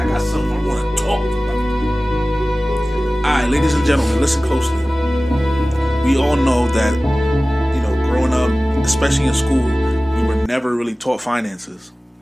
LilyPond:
<<
  \new Staff \with { instrumentName = "Violin section" } { \time 4/4 \key cis \minor \tempo 4 = 69 b'1 | b'8 b'8 b'8 b'8 b'8 b'8 b'8 b'8 | a'8 a'8 a'8 a'8 a'8 a'8 a'8 a'8 | }
  \new Staff \with { instrumentName = "String section" } { \time 4/4 \key cis \minor <gis fis' b'>1 | <gis e' b'>1 | <a e' a'>1 | }
  \new Staff \with { instrumentName = "Viola" } { \time 4/4 \key cis \minor fis'1 | e'8 e'8 e'8 e'8 e'8 e'8 e'8 e'8 | e'8 e'8 e'8 e'8 e'8 e'8 e'8 e'8 | }
  \new Staff \with { instrumentName = "Upright piano" } { \time 4/4 \key cis \minor \tuplet 3/2 { gis,8 dis8 fis'8 gis'8 fis'8 b8 gis,8 dis8 fis'8 gis'8 fis'8 b8 } | \tuplet 3/2 { cis,8 gis,8 e'8 fis'8 e'8 b8 cis,8 gis,8 e'8 fis'8 e'8 b8 } | \tuplet 3/2 { cis,8 cis8 e'8 fis'8 e'8 a8 cis,8 cis8 e'8 fis'8 e'8 a8 } | }
  \new Staff \with { instrumentName = "Sub bass" } { \clef bass \time 4/4 \key cis \minor gis,,1 | cis,1 | cis,1 | }
>>